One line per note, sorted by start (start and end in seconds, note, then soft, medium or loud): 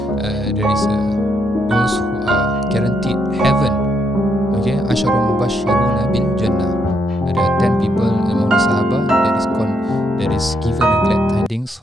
0.00 0.10 F4 soft
0.00 0.10 A#4 soft
0.00 0.11 A#5 medium
0.08 2.27 C#2 soft
0.46 1.05 G#2 soft
0.63 1.72 C#5 soft
0.63 1.71 G#5 soft
0.63 1.70 C#6 medium
0.81 1.41 G#3 soft
1.18 1.78 A#3 soft
1.55 2.15 D#4 soft
1.71 2.26 F#5 medium
1.71 2.26 C#6 medium
1.71 2.29 F#6 medium
1.92 2.30 F4 soft
2.28 3.38 C#2 soft
2.28 3.37 F5 soft
2.28 3.37 C6 soft
2.28 3.41 F6 medium
2.68 3.28 F#3 soft
3.04 3.38 C4 soft
3.04 3.38 F#4 soft
3.39 5.63 C#2 soft
3.39 5.05 C#5 soft
3.39 5.05 G#5 medium
3.39 5.08 C#6 medium
3.79 4.38 C#3 soft
4.15 4.75 G3 soft
4.52 5.13 A#3 soft
4.90 5.52 D#4 soft
5.07 5.63 C5 medium
5.07 5.63 G5 soft
5.07 5.66 C6 medium
5.29 5.68 F4 soft
5.67 6.82 C#2 medium
5.67 6.81 C#5 medium
5.67 6.81 G#5 soft
5.67 6.84 C#6 medium
6.08 6.70 F#3 soft
6.46 6.80 C4 soft
6.46 6.81 F4 soft
6.84 10.22 F2 medium
7.21 7.81 C3 soft
7.37 8.48 C5 medium
7.37 8.47 G5 medium
7.37 8.50 C6 medium
7.58 8.18 G3 soft
7.96 8.57 A3 soft
8.33 8.95 C4 soft
8.51 9.06 F5 medium
8.51 9.07 C6 medium
8.51 9.10 F6 medium
8.71 9.34 F4 soft
9.09 9.73 C4 soft
9.09 10.22 E5 medium
9.09 10.22 A#5 medium
9.09 10.26 E6 medium
9.50 10.12 A3 soft
9.88 10.26 C3 soft
10.25 11.46 D#2 medium
10.64 11.25 A#2 soft
10.81 11.46 D#5 medium
10.81 11.46 A#5 medium
10.81 11.46 D#6 medium
11.02 11.46 G3 soft
11.42 11.46 A#3 soft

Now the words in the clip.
uh, there is uh, those who are guaranteed heaven. Okay, Ashara mubashiruna bil jannah. Uh, there are ten people among the Sahaba that is con that is given a glad tidings